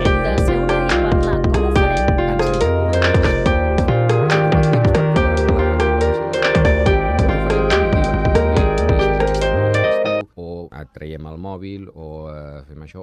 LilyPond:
<<
  \new Staff \with { instrumentName = "Soft synth lead" } { \time 4/4 \key ees \major \tempo 4 = 141 d''4. c''8 ees''2 | d''4. c''8 ees''2 | c''4. bes'8 d''2 | c''4. bes'8 d''2 |
d''4. c''8 ees''2 | d''4. c''8 ees''2 | }
  \new Staff \with { instrumentName = "Harp" } { \time 4/4 \key ees \major g'4 f'8 g'8 f'4. aes'8 | g'4 f'8 aes'8 bes'8. c''16 d''8 d''8 | g'4 f'8 aes'8 g'4. bes'8 | g'4 f'8 g'8 bes'8. c''16 d''8 d''8 |
g'4 f'8 aes'8 g'4. bes'8 | aes'4 g'8 bes'8 c''8. d''16 ees''8 ees''8 | }
  \new Staff \with { instrumentName = "Woodwind section" } { \time 4/4 \key ees \major r1 | r1 | <ees d' g'>1~ | <ees d' g'>1 |
<aes c' g''>1~ | <aes c' g''>1 | }
  \new Staff \with { instrumentName = "808-style bass" } { \clef bass \time 4/4 \key ees \major f,,8 c,16 f,,16 f,,4 c,16 f,,16 f,,8 f,,16 f,,16 c,8 | f,,8 c,16 f,,4~ f,,16 f,4~ f,16 f,16 f,,8 | ees,8 d,16 ees,16 bes,8. ees8. ees8 bes,16 g,16 ees8 | ees,8 d,16 ees,8. d,16. ees,16. r4 ees16 d,8 |
aes,,8 ees,16 aes,,16 aes,,4 ees,16 aes,,16 aes,,8 aes,,16 aes,,16 ees,8 | aes,,8 ees,16 aes,,4. aes,8. r4 | }
  \new DrumStaff \with { instrumentName = "Drums" } \drummode { \time 4/4 <hh bd>8. <hh bd>16 r8 <hh ss>8 <hc hh>8 bd16 hh16 r16 bd16 <hh ss>8 | <hh bd>8 hh16 bd16 \tuplet 3/2 { r16 r16 r16 <hh ss>16 hh16 hh16 } hh8. hh16 hc16 <hh bd>16 <hc hho bd ss>8 | <hh bd>8. <hh bd>16 r8 <hh ss>8 <hc hh>8 bd16 hh16 r16 bd16 <hh ss>8 | <hh bd>8 hh16 bd16 r8 <hh ss>8 hh8. hh16 hc16 <hh bd>16 <hho bd ss>8 |
<hh bd>8. <hh bd>16 r8 <hh ss>8 <hc hh>8 bd16 hh16 r16 bd16 <hh ss>8 | <hh bd>8 hh16 bd16 \tuplet 3/2 { r16 r16 r16 <hh ss>16 hh16 hh16 } hh8. hh16 r4 | }
>>